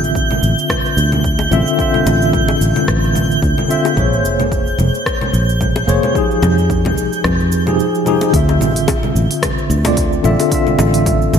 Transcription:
0.00 0.37 A1 medium
0.00 1.48 D3 medium
0.00 1.49 C4 medium
0.00 1.49 F4 medium
0.00 1.50 E5 medium
0.00 8.35 G6 medium
0.00 shaker soft
0.15 kick medium
0.15 shaker soft
0.31 low conga medium
0.31 shaker soft
0.43 0.53 A1 medium
0.43 shaker medium
0.59 shaker soft
0.70 kick medium
0.70 cross-stick medium
0.70 low conga medium
0.70 shaker soft
0.86 shaker soft
0.97 1.46 D2 medium
0.97 shaker medium
1.12 low conga medium
1.12 shaker soft
1.24 kick loud
1.24 shaker soft
1.39 high bongo medium
1.39 shaker soft
1.50 1.62 A1 loud
1.50 1.75 D3 medium
1.50 1.76 C4 medium
1.50 1.76 F4 medium
1.50 1.77 E5 loud
1.50 low conga medium
1.50 shaker medium
1.67 shaker soft
1.76 3.66 D3 medium
1.76 3.67 C4 medium
1.76 3.67 F4 medium
1.76 kick medium
1.76 shaker soft
1.81 3.68 E5 medium
1.94 low conga medium
1.94 shaker soft
2.06 2.55 A1 medium
2.06 high bongo medium
2.06 shaker medium
2.22 shaker soft
2.33 kick loud
2.33 low conga medium
2.33 shaker soft
2.48 high bongo medium
2.48 shaker soft
2.61 2.72 A1 medium
2.61 shaker medium
2.76 low conga medium
2.76 shaker soft
2.88 3.37 A1 medium
2.88 kick loud
2.88 cross-stick medium
2.88 shaker soft
3.04 shaker soft
3.15 low conga medium
3.15 shaker medium
3.31 shaker soft
3.43 3.53 D2 medium
3.43 kick loud
3.43 shaker soft
3.58 low conga medium
3.58 shaker soft
3.68 3.93 D3 medium
3.68 3.94 C4 medium
3.68 3.94 F4 medium
3.68 3.95 E5 medium
3.68 shaker medium
3.85 high bongo medium
3.85 shaker soft
3.94 4.24 A#1 medium
3.94 5.84 A#3 medium
3.94 5.85 G#4 medium
3.94 5.86 C5 medium
3.94 kick loud
3.94 low conga medium
3.94 shaker soft
3.99 5.86 C#5 medium
4.13 shaker soft
4.24 4.73 F1 medium
4.24 shaker medium
4.40 low conga medium
4.40 shaker soft
4.52 kick medium
4.52 shaker soft
4.67 shaker soft
4.79 4.89 F1 medium
4.79 low conga medium
4.79 shaker medium
4.95 shaker soft
5.06 kick loud
5.06 cross-stick medium
5.06 shaker soft
5.21 low conga medium
5.21 shaker soft
5.33 5.82 A#1 medium
5.33 shaker medium
5.49 shaker soft
5.61 kick medium
5.61 low conga medium
5.61 shaker soft
5.76 high bongo medium
5.76 shaker soft
5.87 5.99 F1 loud
5.87 6.12 A#3 medium
5.87 6.12 G#4 medium
5.87 6.13 C5 medium
5.87 6.13 C#5 medium
5.87 shaker medium
6.03 low conga medium
6.03 shaker soft
6.13 7.63 F3 medium
6.13 7.64 D#4 medium
6.13 7.64 G4 medium
6.13 kick loud
6.13 shaker soft
6.18 7.65 G#4 medium
6.31 shaker soft
6.42 6.97 F2 medium
6.42 high bongo medium
6.42 low conga medium
6.42 shaker medium
6.58 shaker soft
6.70 kick loud
6.70 shaker soft
6.85 high bongo medium
6.85 low conga medium
6.85 shaker soft
6.97 7.08 C2 medium
6.97 shaker medium
7.13 shaker soft
7.24 7.79 F2 medium
7.24 kick loud
7.24 cross-stick medium
7.24 low conga medium
7.24 shaker soft
7.40 shaker soft
7.52 shaker medium
7.66 8.03 F3 medium
7.66 8.03 D#4 medium
7.66 8.04 G4 medium
7.66 8.04 G#4 medium
7.66 low conga medium
7.66 shaker soft
7.80 shaker soft
7.95 shaker soft
8.05 8.30 F3 medium
8.05 8.31 D#4 medium
8.05 8.31 G4 medium
8.05 8.31 G#4 medium
8.05 low conga medium
8.05 shaker medium
8.21 high bongo medium
8.21 shaker soft
8.31 8.61 D2 medium
8.31 9.81 D3 medium
8.31 9.82 C4 medium
8.31 9.83 F4 medium
8.31 kick loud
8.31 open hi-hat medium
8.31 shaker soft
8.36 9.83 E5 medium
8.49 high bongo soft
8.49 shaker soft
8.61 9.10 A1 medium
8.61 low conga medium
8.61 shaker medium
8.76 open hi-hat soft
8.76 shaker soft
8.88 kick loud
8.88 open hi-hat medium
8.88 high bongo medium
8.88 shaker soft
9.03 low conga medium
9.03 shaker soft
9.15 9.26 A1 medium
9.15 shaker medium
9.31 open hi-hat soft
9.31 shaker soft
9.43 kick loud
9.43 cross-stick medium
9.43 open hi-hat medium
9.43 high bongo soft
9.43 low conga medium
9.43 shaker soft
9.58 shaker soft
9.70 10.19 D2 loud
9.70 shaker medium
9.84 10.21 D3 medium
9.84 10.21 C4 medium
9.84 10.22 F4 medium
9.84 10.22 D5 medium
9.84 open hi-hat soft
9.84 high bongo medium
9.84 low conga medium
9.84 shaker soft
9.97 kick loud
9.97 open hi-hat medium
9.97 shaker soft
10.13 shaker soft
10.23 10.35 A1 medium
10.23 10.48 D3 medium
10.23 10.49 C4 medium
10.23 10.49 F4 medium
10.23 10.49 E5 medium
10.23 low conga medium
10.23 shaker medium
10.40 open hi-hat soft
10.40 high bongo medium
10.40 shaker soft
10.49 11.38 D3 medium
10.49 11.38 C4 medium
10.49 11.38 F4 medium
10.49 kick loud
10.49 open hi-hat medium
10.49 shaker soft
10.54 11.38 E5 medium
10.67 low conga medium
10.67 shaker soft
10.79 11.28 A1 medium
10.79 high bongo medium
10.79 shaker medium
10.94 open hi-hat soft
10.94 shaker soft
11.06 kick loud
11.06 open hi-hat medium
11.06 low conga medium
11.06 shaker soft
11.22 shaker soft
11.33 11.38 A1 medium
11.33 high bongo medium
11.33 shaker medium

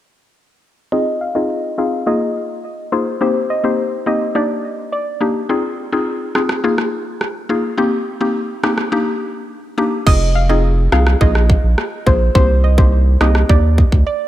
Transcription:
0.92 1.05 C4 medium
0.92 1.05 D#4 medium
0.92 1.05 F4 medium
0.92 1.06 G#4 loud
0.92 1.04 D#5 loud
1.21 1.33 F5 medium
1.35 1.75 C4 medium
1.35 1.75 D#4 medium
1.35 1.75 F4 medium
1.35 1.75 G#4 medium
1.35 1.47 D#5 medium
1.78 2.04 C4 medium
1.78 2.04 D#4 medium
1.78 2.05 F4 medium
1.78 2.05 G#4 medium
1.78 1.90 F5 medium
2.06 2.85 A#3 medium
2.06 2.86 D#4 medium
2.06 2.86 F4 medium
2.06 2.86 G#4 loud
2.06 2.47 D#5 medium
2.92 3.05 A#3 medium
2.92 3.05 D#4 medium
2.92 3.05 F4 medium
2.92 3.05 G#4 medium
2.92 3.04 C5 medium
3.21 3.34 A#3 medium
3.21 3.34 C4 medium
3.21 3.34 D#4 medium
3.21 3.34 G4 loud
3.21 3.33 C5 loud
3.50 3.62 D#5 medium
3.64 4.03 A#3 medium
3.64 4.03 C4 medium
3.64 4.03 D#4 medium
3.64 4.03 G4 medium
3.64 3.76 C5 medium
4.06 4.33 A#3 medium
4.06 4.33 C4 medium
4.06 4.33 D#4 medium
4.06 4.33 G4 medium
4.06 4.19 D#5 medium
4.35 5.14 A#3 medium
4.35 5.14 D4 medium
4.35 5.14 D#4 medium
4.35 5.14 G4 loud
4.35 4.76 D5 medium
4.92 5.33 D5 medium
5.21 5.34 A#3 medium
5.21 5.34 D4 medium
5.21 5.34 D#4 medium
5.21 5.34 G4 medium
5.49 5.62 C4 medium
5.49 5.62 D#4 medium
5.49 5.63 F4 medium
5.49 5.63 G#4 loud
5.92 6.32 C4 medium
5.92 6.32 D#4 medium
5.92 6.32 F4 medium
5.92 6.32 G#4 medium
6.35 6.61 C4 medium
6.35 6.62 D#4 medium
6.35 6.62 F4 medium
6.35 6.62 G#4 medium
6.35 cross-stick medium
6.49 cross-stick loud
6.64 7.43 A#3 medium
6.64 7.43 D#4 medium
6.64 7.43 F4 medium
6.64 7.43 G#4 loud
6.78 cross-stick medium
7.21 cross-stick medium
7.49 7.62 A#3 medium
7.49 7.62 D#4 medium
7.49 7.63 F4 medium
7.49 7.63 G#4 medium
7.78 7.91 A#3 medium
7.78 7.91 C4 medium
7.78 7.91 D#4 medium
7.78 7.91 G4 loud
8.21 8.60 A#3 medium
8.21 8.60 C4 medium
8.21 8.60 D#4 medium
8.21 8.61 G4 medium
8.63 8.90 A#3 medium
8.63 8.90 C4 medium
8.63 8.90 D#4 medium
8.63 8.90 G4 medium
8.63 cross-stick medium
8.78 cross-stick medium
8.92 9.71 A#3 medium
8.92 9.71 D4 medium
8.92 9.71 D#4 medium
8.92 9.71 G4 loud
9.78 9.91 A#3 medium
9.78 9.91 D4 medium
9.78 9.91 D#4 medium
9.78 9.91 G4 medium
10.06 10.88 F1 loud
10.06 10.20 C4 medium
10.06 10.20 D#4 medium
10.06 10.20 F4 medium
10.06 10.20 G#4 loud
10.06 10.19 D#5 loud
10.06 kick loud
10.06 crash medium
10.35 10.47 F5 medium
10.49 10.89 C4 medium
10.49 10.89 D#4 medium
10.49 10.89 F4 medium
10.49 10.89 G#4 medium
10.49 10.61 D#5 medium
10.92 11.16 C2 loud
10.92 11.19 C4 medium
10.92 11.19 D#4 medium
10.92 11.19 F4 medium
10.92 11.19 G#4 medium
10.92 11.04 F5 medium
10.92 cross-stick loud
11.07 cross-stick loud
11.21 11.56 A#1 loud
11.21 12.00 A#3 medium
11.21 12.00 D#4 medium
11.21 12.00 F4 medium
11.21 12.00 G#4 loud
11.21 11.61 D#5 loud
11.21 kick medium
11.35 cross-stick medium
11.50 kick medium
11.64 11.75 A#1 medium
11.78 cross-stick medium
12.06 12.30 A#1 medium
12.06 12.19 A#3 medium
12.06 12.20 D#4 medium
12.06 12.20 F4 medium
12.06 12.20 G#4 medium
12.06 12.19 C5 medium
12.06 kick medium
12.35 13.17 C2 loud
12.35 12.48 A#3 medium
12.35 12.48 C4 medium
12.35 12.48 D#4 medium
12.35 12.48 G4 loud
12.35 12.47 C5 loud
12.35 kick loud
12.64 12.76 D#5 medium
12.78 13.17 A#3 medium
12.78 13.18 C4 medium
12.78 13.18 D#4 medium
12.78 13.18 G4 medium
12.78 12.90 C5 medium
12.78 kick loud
13.21 13.44 C2 medium
13.21 13.47 A#3 medium
13.21 13.47 C4 medium
13.21 13.47 D#4 medium
13.21 13.48 G4 medium
13.21 13.33 D#5 medium
13.21 cross-stick loud
13.35 cross-stick loud
13.49 13.84 D#2 loud
13.49 14.27 A#3 medium
13.49 14.27 D4 medium
13.49 14.27 D#4 medium
13.49 14.27 G4 loud
13.49 13.90 D5 medium
13.49 kick medium
13.78 kick medium
13.92 14.04 D2 medium
13.92 kick medium
14.07 14.27 D5 medium

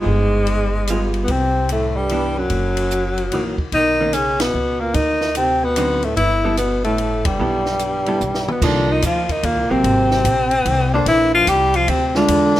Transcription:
0.00 1.11 G#2 medium
0.00 1.12 G#3 medium
0.06 1.24 G1 medium
0.47 ride soft
0.87 1.30 G3 soft
0.87 1.30 B3 soft
0.87 1.30 F4 soft
0.87 1.30 G#4 soft
0.87 hi-hat pedal medium
0.87 ride medium
1.14 ride soft
1.24 1.31 B2 soft
1.24 1.33 B3 medium
1.28 2.47 C2 medium
1.28 1.70 C3 medium
1.28 1.71 C4 medium
1.28 kick soft
1.28 ride soft
1.69 1.99 A2 medium
1.69 1.98 A3 medium
1.69 hi-hat pedal soft
1.69 ride medium
1.97 2.39 G2 medium
1.97 2.40 G3 medium
2.09 2.35 E3 medium
2.09 2.35 B3 medium
2.09 2.35 D4 medium
2.09 ride soft
2.37 3.59 F#2 medium
2.37 3.60 F#3 medium
2.50 3.28 F#1 medium
2.50 kick soft
2.50 ride soft
2.77 ride soft
2.91 hi-hat pedal soft
3.18 ride soft
3.32 3.70 A#1 medium
3.32 3.57 E3 soft
3.32 3.57 A#3 soft
3.32 3.57 D#4 medium
3.32 ride medium
3.58 kick soft
3.72 4.50 B1 medium
3.72 4.17 D#3 medium
3.72 4.15 D#4 medium
3.72 kick soft
3.72 ride soft
4.01 4.13 D#3 medium
4.01 4.13 A#3 medium
4.01 4.13 C#4 medium
4.13 4.43 C#3 medium
4.13 4.42 C#4 medium
4.13 hi-hat pedal soft
4.13 ride medium
4.40 4.82 B2 medium
4.40 4.82 B3 medium
4.40 snare medium
4.40 ride medium
4.54 4.92 C#2 medium
4.80 4.97 A#2 medium
4.80 4.96 A#3 medium
4.94 6.13 D2 medium
4.94 5.36 D#3 medium
4.94 5.36 D#4 medium
4.94 kick soft
4.94 ride medium
5.21 snare soft
5.35 5.66 C3 medium
5.35 5.66 C4 medium
5.35 hi-hat pedal soft
5.35 ride medium
5.64 6.05 B2 medium
5.64 6.06 B3 medium
5.76 6.01 D3 medium
5.76 6.01 F#3 medium
5.76 6.02 C4 medium
5.76 6.02 D#4 medium
5.76 hi-hat pedal soft
5.76 ride medium
6.03 6.18 A2 medium
6.03 6.16 A3 medium
6.03 ride soft
6.17 7.36 G1 medium
6.17 6.56 E3 medium
6.17 6.55 E4 medium
6.17 kick soft
6.17 ride medium
6.44 6.57 G3 medium
6.44 6.57 B3 medium
6.44 6.58 E4 medium
6.44 6.58 A4 medium
6.57 6.83 B2 medium
6.57 6.83 B3 medium
6.57 hi-hat pedal soft
6.57 ride medium
6.84 7.28 A2 medium
6.84 7.28 A3 medium
6.84 ride soft
6.98 ride soft
7.25 8.49 G2 medium
7.25 8.49 G3 medium
7.25 kick medium
7.25 ride medium
7.39 8.17 B1 medium
7.39 7.64 G3 soft
7.39 7.64 B3 soft
7.39 7.64 E4 soft
7.39 7.64 A4 medium
7.66 snare soft
7.79 hi-hat pedal soft
7.79 ride soft
8.06 8.20 G3 medium
8.06 8.20 B3 medium
8.06 8.20 E4 medium
8.06 8.21 A4 medium
8.06 ride soft
8.21 8.59 B1 medium
8.21 hi-hat pedal soft
8.35 snare soft
8.48 8.65 B2 medium
8.48 8.66 B3 medium
8.48 mid tom medium
8.62 9.02 C2 medium
8.62 8.91 D3 medium
8.62 9.25 F3 medium
8.62 9.25 A#3 medium
8.62 8.93 D4 medium
8.62 9.25 D#4 medium
8.62 kick medium
8.62 crash medium
8.89 9.03 D#3 medium
8.89 9.05 D#4 medium
9.02 9.42 D2 medium
9.02 9.32 F3 medium
9.02 kick soft
9.02 hi-hat pedal medium
9.02 ride medium
9.06 9.33 F4 medium
9.29 9.47 D#3 medium
9.29 9.47 D#4 medium
9.29 kick soft
9.29 ride soft
9.43 9.56 D#2 medium
9.43 9.72 A#2 medium
9.43 9.73 A#3 medium
9.43 kick soft
9.43 ride medium
9.56 9.70 C2 soft
9.70 9.83 A#1 medium
9.70 10.77 C3 medium
9.70 10.23 F#3 medium
9.70 10.23 A#3 medium
9.70 10.93 C4 medium
9.70 10.23 C4 medium
9.84 10.24 G#1 medium
9.84 kick soft
9.84 ride medium
10.11 snare soft
10.25 10.65 A#1 medium
10.25 kick soft
10.25 hi-hat pedal soft
10.25 ride medium
10.51 ride soft
10.65 11.05 C2 medium
10.65 kick soft
10.65 ride medium
10.94 11.06 D3 medium
10.94 11.45 A#3 medium
10.94 11.46 D4 medium
10.94 11.07 D4 medium
10.94 11.46 A4 medium
10.94 11.46 C5 medium
11.06 11.46 A#1 medium
11.06 11.32 E3 medium
11.06 11.32 E4 medium
11.06 kick soft
11.06 ride medium
11.34 11.50 F3 medium
11.34 11.50 F4 medium
11.47 11.87 C2 medium
11.47 11.78 G3 medium
11.47 11.77 G4 medium
11.47 kick soft
11.47 hi-hat pedal medium
11.47 ride medium
11.74 11.91 F3 medium
11.74 11.91 F4 medium
11.74 ride soft
11.88 12.28 D2 medium
11.88 12.06 C3 medium
11.88 12.06 C4 medium
11.88 kick soft
11.88 ride medium
12.06 12.18 C3 medium
12.06 12.17 C4 medium
12.15 12.59 D3 medium
12.15 12.59 G#3 medium
12.15 12.59 D4 medium
12.15 12.59 F4 medium
12.15 snare soft
12.28 12.59 E2 medium
12.28 kick soft
12.28 ride medium
12.55 snare soft

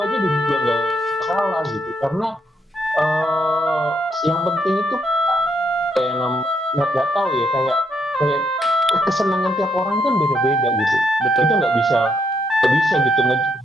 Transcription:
0.00 2.27 A4 medium
2.75 3.24 A5 medium
3.22 3.68 E5 medium
3.67 4.10 F5 medium
4.11 4.58 E5 medium
4.57 5.02 D5 medium
5.03 5.46 E5 medium
5.46 5.91 F5 medium
5.92 6.82 E5 medium
6.81 7.24 D5 medium
7.25 7.68 C5 medium
7.69 7.79 E5 medium
7.91 8.16 D5 medium
8.15 8.58 C5 medium
8.59 9.01 E5 medium
9.02 9.48 D5 medium
9.46 9.90 C5 medium
9.91 10.34 C6 medium
10.35 10.81 G5 medium
10.79 11.20 A5 medium
11.21 11.61 G5 medium
11.62 12.08 F5 medium
12.06 12.50 G5 medium
12.50 12.93 A5 medium
12.94 13.52 G5 medium

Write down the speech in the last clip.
aja juga nggak salah gitu karena eh yang penting itu kayak nam- nggak tahu ya kayak kayak kesenangan tiap orang kan beda-beda gitu Betul. kita nggak bisa nggak bisa gitu nge-